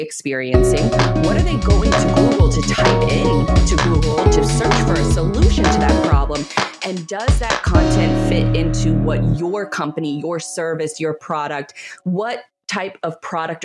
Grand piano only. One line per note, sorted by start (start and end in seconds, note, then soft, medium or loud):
0.54 0.86 C#4 loud
0.54 0.86 F4 medium
0.54 0.86 F#4 medium
0.54 0.86 D#5 loud
0.92 1.91 C#4 medium
0.92 1.91 F4 medium
0.92 1.91 F#4 medium
0.92 1.91 D#5 medium
1.93 2.15 C#4 loud
1.93 2.15 F4 medium
1.93 2.15 F#4 medium
1.93 2.15 D#5 loud
2.16 2.31 C#4 loud
2.16 2.31 F4 medium
2.16 2.31 F#4 medium
2.16 2.31 D#5 loud
2.78 3.44 C#4 medium
2.78 3.44 F4 medium
2.78 3.44 F#4 medium
2.78 3.44 D#5 loud
3.48 3.56 C#4 medium
3.48 3.56 F4 medium
3.48 3.56 F#4 medium
3.48 3.56 D#5 medium
4.18 4.61 E4 loud
4.18 4.61 G#4 medium
4.18 4.61 A4 medium
4.18 4.61 F#5 loud
4.64 5.63 E4 medium
4.64 5.63 G#4 medium
4.64 5.63 A4 medium
4.64 5.63 F#5 medium
5.65 5.87 E4 loud
5.65 5.87 G#4 medium
5.65 5.87 A4 medium
5.65 5.87 F#5 loud
5.89 6.03 B3 loud
5.89 6.03 D#4 medium
5.89 6.03 E4 medium
5.89 6.03 C#5 loud
7.75 12.28 C#4 medium
7.75 12.28 F4 medium
7.75 12.28 F#4 medium
7.75 12.28 D#5 medium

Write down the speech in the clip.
experiencing? What are they going to Google to type in to Google to search for a solution to that problem? And does that content fit into what your company, your service, your product, what type of product